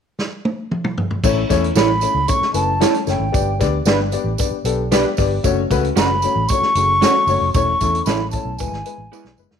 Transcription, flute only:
1.76 2.30 B5 loud
2.29 2.54 C#6 loud
2.55 3.04 A5 medium
3.09 3.58 G5 medium
5.98 6.50 B5 medium
6.49 7.53 C#6 loud
7.53 8.03 C#6 medium
8.05 8.30 B5 medium
8.31 8.60 A5 medium
8.58 9.38 G#5 medium

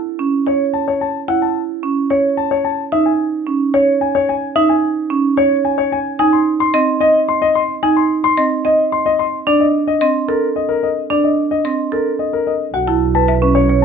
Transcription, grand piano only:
0.47 0.65 C#5 medium
0.74 0.92 A5 medium
0.88 1.05 C#5 medium
1.01 1.19 A5 medium
1.28 1.46 F#5 medium
1.42 1.60 A5 medium
2.11 2.28 C#5 medium
2.37 2.55 A5 medium
2.51 2.69 C#5 medium
2.65 2.82 A5 medium
2.92 3.10 E5 medium
3.06 3.23 G#5 soft
3.74 3.92 C#5 medium
4.01 4.19 G#5 medium
4.15 4.33 C#5 medium
4.29 4.46 G#5 medium
4.56 4.73 E5 medium
4.69 4.87 G#5 medium
5.38 5.55 C#5 medium
5.65 5.82 G#5 medium
5.78 5.96 C#5 medium
5.92 6.10 G#5 medium
6.19 6.37 G#5 medium
6.33 6.51 C6 medium
6.60 6.78 C6 medium
7.01 7.19 D#5 medium
7.29 7.46 C6 medium
7.42 7.60 D#5 medium
7.55 7.73 C6 medium
7.83 8.01 G#5 medium
7.97 8.14 C6 medium
8.24 8.42 C6 medium
8.65 8.83 D#5 medium
8.92 9.10 C6 medium
9.06 9.23 D#5 medium
9.19 9.37 C6 medium
9.47 9.65 D5 medium
9.60 9.78 D#5 medium
9.88 10.05 D#5 medium
10.28 10.46 A#4 medium
10.56 10.73 D#5 medium
10.69 10.87 A#4 medium
10.83 11.01 D#5 medium
11.10 11.28 D5 medium
11.24 11.42 D#5 soft
11.51 11.69 D#5 medium
11.93 12.10 A#4 medium
12.19 12.37 D#5 medium
12.33 12.51 A#4 medium
12.47 12.64 D#5 medium
12.74 12.92 F#5 medium
12.87 13.05 A5 soft
13.15 13.33 A5 medium
13.42 13.60 B4 medium
13.55 13.73 C#5 medium

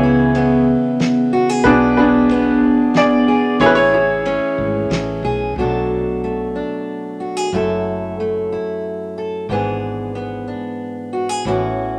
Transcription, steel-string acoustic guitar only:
0.00 1.61 C#3 medium
0.00 3.60 E3 medium
0.00 0.35 B3 medium
0.00 1.98 E4 medium
0.00 1.32 G#4 medium
0.36 1.62 B3 medium
1.33 1.49 F#4 medium
1.49 1.65 G#4 medium
1.65 3.60 B2 medium
1.65 3.27 G#4 medium
1.98 3.56 D4 medium
2.31 3.57 B3 medium
3.28 3.57 G#4 medium
3.61 5.57 E3 medium
3.61 4.25 C#4 medium
3.61 3.93 E4 medium
3.61 5.23 G#4 medium
3.94 5.53 E4 medium
4.26 5.53 C#4 medium
5.25 5.53 G#4 medium
5.58 7.53 B2 medium
5.58 7.50 F#3 soft
5.58 6.23 A3 soft
5.58 6.54 D4 soft
5.58 7.20 A4 medium
6.24 7.53 A3 soft
6.55 7.49 D4 soft
7.20 7.37 F#4 soft
7.37 7.53 G#4 soft
7.53 9.49 F#2 medium
7.53 9.45 F#3 soft
7.53 8.19 A3 medium
7.53 8.52 E4 soft
7.53 9.17 A4 medium
8.20 9.50 A3 soft
8.52 9.51 E4 soft
9.18 9.46 A4 soft
9.49 11.41 G#2 medium
9.49 11.45 E3 soft
9.49 10.14 B3 soft
9.49 10.46 D4 soft
9.49 11.12 G#4 medium
10.15 11.41 B3 soft
10.48 11.41 D4 soft
11.13 11.29 F#4 soft
11.29 11.45 G#4 soft
11.45 11.99 A2 medium
11.45 11.99 E3 soft
11.45 11.99 C#4 soft
11.45 11.99 E4 medium
11.45 11.99 F#4 medium

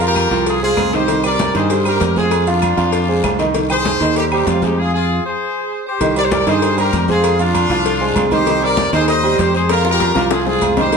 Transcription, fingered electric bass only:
0.00 0.25 F2 loud
0.31 0.74 C2 medium
0.77 1.49 C2 medium
1.54 1.97 G2 loud
2.01 2.72 F2 medium
2.77 3.20 F2 loud
3.23 3.95 C2 medium
4.00 4.44 D#2 loud
4.46 5.18 F2 medium
6.00 6.43 C2 medium
6.47 6.90 G2 loud
6.93 7.64 F2 loud
7.69 8.12 C2 loud
8.16 8.87 C2 loud
8.92 9.35 D#2 loud
9.39 10.10 F2 loud
10.15 10.58 C2 loud
10.61 10.96 C2 medium

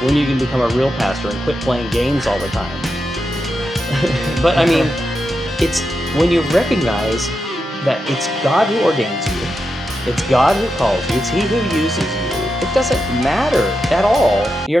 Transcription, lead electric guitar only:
0.00 0.25 F4 medium
2.86 3.15 F4 loud
3.18 3.47 G#4 medium
3.48 3.77 A#4 medium
3.80 5.12 C5 loud
5.15 5.45 A#4 medium
5.48 5.76 C5 medium
5.78 6.06 G#4 loud
6.10 6.53 G#4 medium
6.54 7.60 G#4 loud
8.06 8.35 C5 medium
8.06 8.36 F5 loud
8.36 8.64 C5 medium
8.36 8.66 F5 medium
8.68 8.95 C5 medium
8.68 8.97 F5 medium
8.99 9.28 F5 loud
10.19 11.13 C5 medium
11.10 11.42 F5 loud
11.39 11.69 D#5 medium
11.70 11.95 D#5 medium
11.98 12.03 C#5 medium
11.98 12.31 D#5 medium
12.31 12.60 F5 medium
12.62 13.21 F5 loud
13.21 13.51 G5 loud
13.52 14.40 F5 loud
14.42 14.67 G#5 loud

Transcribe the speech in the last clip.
when are you going to become a real pastor and quit playing games all the time? real pastor. but I mean, it's when you recognize that it's God who ordains you, it's God who calls you, it's He who uses you. It doesn't matter at all. You're